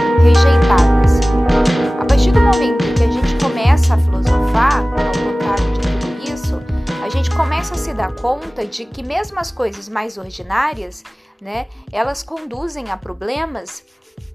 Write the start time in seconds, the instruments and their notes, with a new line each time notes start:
Already playing: tine electric piano G#3 B3 D#4 A#4, synth drone B3, hammered dulcimer G#4 A#4
0.17 808-style bass D#2
0.35 hammered dulcimer G4, closed hi-hat
0.60 808-style bass G#1, snare
0.77 808-style bass G#1, tine electric piano B3 D#4 G#4, closed hi-hat
0.82 tine electric piano A#4
1.04 kick
1.22 closed hi-hat
1.45 808-style bass D#1, tine electric piano B3 D#4, snare
1.50 tine electric piano G#4 A#4
1.65 snare, closed hi-hat
2.09 808-style bass G#1, closed hi-hat
2.35 808-style bass G#1, hammered dulcimer A#4, kick
2.53 closed hi-hat
2.80 snare
2.96 kick, closed hi-hat
3.21 808-style bass D#1, snare
3.40 snare, closed hi-hat
3.65 808-style bass D#2, kick
3.83 closed hi-hat
4.09 808-style bass G#1
4.25 808-style bass G#1, tine electric piano B3 D#4 G#4, hammered dulcimer B4, kick, closed hi-hat
4.29 tine electric piano B4
4.54 snare
4.71 closed hi-hat
4.92 808-style bass D#1, tine electric piano B3 D#4
4.97 tine electric piano G#4 D#5, hammered dulcimer A#4, snare
5.14 snare, closed hi-hat
5.40 hammered dulcimer B4, snare
5.57 808-style bass G#1, snare, closed hi-hat
5.83 808-style bass G#1, snare, closed hi-hat
6.01 snare, closed hi-hat
6.26 closed hi-hat
6.44 kick, closed hi-hat
6.69 808-style bass D#1, kick
6.87 hammered dulcimer B4, snare, closed hi-hat
7.13 808-style bass D#2
7.31 hammered dulcimer G#4, closed hi-hat
7.56 808-style bass G#1, snare
7.74 808-style bass G#1, tine electric piano B3 D#4 G#4 A#4, closed hi-hat
7.99 kick
8.18 closed hi-hat
8.41 808-style bass D#1, tine electric piano B3 D#4
8.45 tine electric piano G#3 A#4, snare
8.61 snare, closed hi-hat
9.05 808-style bass G#1, closed hi-hat
9.30 808-style bass G#1, hammered dulcimer G4, kick
9.47 closed hi-hat
9.75 snare
9.91 snare, closed hi-hat
10.14 808-style bass D#1, tine electric piano B3 D#4
10.18 tine electric piano G#4 A#4, snare
10.35 snare, closed hi-hat
10.60 808-style bass G#2, kick
10.78 808-style bass D#2, closed hi-hat
11.05 808-style bass D#1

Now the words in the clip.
rejeitadas. A partir do momento que a gente começa a filosofar, ao contrário de tudo isso, a gente começa a se dar conta de que mesmo as coisas mais ordinárias, né, elas conduzem a problemas